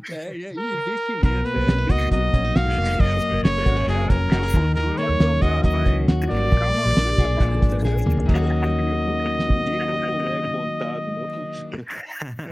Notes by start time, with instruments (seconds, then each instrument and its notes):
0.58 trumpet A#4
1.23 fingered electric bass B1, clean electric guitar B2, trumpet A#4, kick, closed hi-hat
1.45 clean electric guitar A#3, trumpet B4, closed hi-hat
1.56 fingered electric bass B1
1.67 fingered electric bass B1, clean electric guitar C#4, snare, closed hi-hat
1.78 clean electric guitar D#4
1.89 fingered electric bass C#2, clean electric guitar F#4, trumpet D#5, kick, closed hi-hat
2.11 fingered electric bass B1, clean electric guitar F#3, trumpet D#5, kick, closed hi-hat
2.33 fingered electric bass A#1, clean electric guitar C#4, kick, closed hi-hat
2.45 clean electric guitar D#4
2.55 fingered electric bass B1, clean electric guitar F#4, trumpet F5, snare, closed hi-hat
2.77 fingered electric bass F1, clean electric guitar A#3, open hi-hat
3.00 fingered electric bass F#1, clean electric guitar F#2, trumpet D#5, kick, closed hi-hat
3.22 clean electric guitar A#3, closed hi-hat
3.32 fingered electric bass F#1
3.43 fingered electric bass F#1, clean electric guitar C#4, trumpet C#5, snare, closed hi-hat
3.66 fingered electric bass G#1, clean electric guitar F#4, kick, closed hi-hat
3.77 clean electric guitar G#4
3.87 fingered electric bass F#1, clean electric guitar F#3, trumpet G#4, closed hi-hat
4.10 fingered electric bass F1, clean electric guitar C#4, trumpet A#4, kick, closed hi-hat
4.31 fingered electric bass F#1, clean electric guitar F#4, snare, closed hi-hat
4.43 clean electric guitar G#4
4.54 fingered electric bass D#2, clean electric guitar D#3, kick, open hi-hat
4.75 clean electric guitar D#3, trumpet A#4, closed hi-hat
4.97 clean electric guitar A#3, trumpet C#5, closed hi-hat
5.09 fingered electric bass D#2
5.20 fingered electric bass D#2, clean electric guitar C#4, snare, closed hi-hat
5.42 fingered electric bass D#2, clean electric guitar F#4, trumpet D#5, kick, closed hi-hat
5.63 fingered electric bass D#2, clean electric guitar F#3, trumpet D#5, kick, closed hi-hat
5.86 fingered electric bass C#2, clean electric guitar C#4, kick, closed hi-hat
6.08 fingered electric bass D#2, clean electric guitar F#4, snare, closed hi-hat
6.30 fingered electric bass G#1, clean electric guitar A#3, trumpet D5, open hi-hat
6.52 fingered electric bass A#1, clean electric guitar A#2, kick, closed hi-hat
6.74 clean electric guitar A#3, closed hi-hat
6.86 fingered electric bass A#1
6.96 fingered electric bass A#1, clean electric guitar D4, snare, closed hi-hat
7.18 fingered electric bass B1, clean electric guitar G#4, kick, closed hi-hat
7.40 fingered electric bass A#1, clean electric guitar F3, kick, closed hi-hat
7.62 fingered electric bass G#1, clean electric guitar D4, kick, closed hi-hat
7.84 fingered electric bass A#1, clean electric guitar G#4, snare
7.96 high tom
8.06 fingered electric bass D2, clean electric guitar A#3, mid tom
8.18 floor tom
8.26 fingered electric bass D#2, clean electric guitar D#3 F#3, trumpet D#5, kick, crash
8.31 clean electric guitar A#3 C#4
8.35 clean electric guitar F#4
9.39 snare
9.50 kick